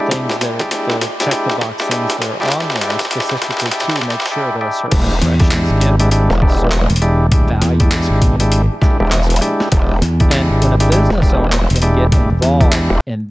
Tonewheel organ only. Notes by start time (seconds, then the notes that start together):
0.00 G#3 D4 E4 G4
0.12 G#3 D4 E4 G4
0.61 G#3 D4 E4 G4
0.72 G#3 D4 E4 G4
1.21 G#3 D4 E4 G4
1.32 G#3 D4 E4 G4
1.81 G#3 D4 E4 G4
1.92 G#3 D4 E4 G4
2.41 G#3 D4 E4 G4
2.52 G#3 D4 E4 G4
2.82 G#3 D4 E4 G4
3.12 G#3 D4 E4 G4
3.42 G#3 D4 E4 G4
3.72 G#3 D4 E4 G4
4.01 G#3 D4 E4 G4
4.31 G#3 D4 E4 G4
4.61 G#3 D4 E4 G4
4.91 G#3 D4 E4 G4
5.40 G#3 D4 E4 G4
6.00 G#3 D4 E4 G4
6.12 G#3 D4 E4 G4
6.42 G#3 D4 E4 G4
7.02 G#3 D4 E4 G4
7.32 G#3 D4 E4 G4
7.80 G#3 D4 E4 G4
8.40 G#3 D4 E4 G4
8.82 G#3 D4 E4 G4
9.00 G#3 D4 E4 G4
9.42 G#3 D4 E4 G4
9.72 G#3 D4 E4 G4
10.20 G#3 D4 E4 G4
10.80 G#3 D4 E4 G4
10.92 G#3 D4 E4 G4
11.22 G#3 D4 E4 G4
11.82 G#3 D4 E4 G4
12.12 G#3 D4 E4 G4
12.60 G#3 D4 E4 G4